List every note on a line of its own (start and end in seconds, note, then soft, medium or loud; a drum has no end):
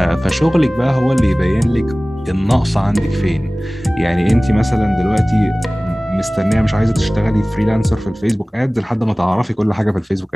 0.00 1.15 C2 medium
0.00 1.57 F3 medium
0.00 1.58 C4 medium
0.00 1.59 E4 medium
0.00 1.60 G4 medium
0.00 1.65 A4 medium
0.00 0.29 D5 loud
0.28 1.63 C5 loud
0.28 cross-stick medium
0.28 closed hi-hat medium
1.18 1.60 C#2 medium
1.18 kick medium
1.18 closed hi-hat medium
1.62 2.48 D2 medium
1.62 2.96 D3 medium
1.62 2.96 C4 medium
1.62 2.95 E4 medium
1.62 2.96 F4 medium
1.62 2.96 G4 medium
1.62 kick loud
1.62 closed hi-hat medium
1.66 1.71 F#4 medium
1.73 3.01 G4 medium
2.51 2.92 A1 medium
2.51 kick medium
2.51 closed hi-hat medium
2.94 3.86 G1 medium
2.94 4.29 G3 medium
2.94 4.29 D4 medium
2.94 4.29 E4 medium
2.94 4.30 F4 medium
2.94 4.30 A4 medium
2.94 cross-stick loud
2.94 closed hi-hat medium
2.99 3.04 A#4 medium
3.05 4.34 B4 medium
3.85 4.26 B1 medium
3.85 4.33 G5 loud
3.85 kick medium
3.85 closed hi-hat medium
4.26 6.91 C3 medium
4.26 6.92 C4 medium
4.26 kick medium
4.26 closed hi-hat medium
4.30 5.15 C2 medium
4.30 6.93 E4 medium
4.30 6.94 A4 medium
4.30 5.66 F#5 loud
4.35 6.95 D5 medium
5.17 6.48 A1 medium
5.17 kick loud
5.17 closed hi-hat medium
5.62 6.99 E5 loud
5.62 cross-stick loud
5.62 closed hi-hat medium
6.52 6.93 G1 medium
6.52 kick medium
6.52 closed hi-hat medium
6.94 7.85 G#1 medium
6.94 8.32 G#3 medium
6.94 8.32 D#4 medium
6.94 8.30 A#4 medium
6.94 kick loud
6.94 closed hi-hat medium
6.98 8.32 F#4 medium
6.98 8.32 A#4 medium
7.03 7.06 B4 medium
7.09 8.32 C5 medium
7.85 8.26 F#1 medium
7.85 kick medium
7.85 closed hi-hat medium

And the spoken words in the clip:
فشغلك بقى هو اللي يبين لك النقص عندك فين؟ يعني انت مثلا دلوقتي مستنية مش عايزة تشتغلي freelancer في الفيسبوك ads لحد ما تعرفي كل حاجة في الفيسبوك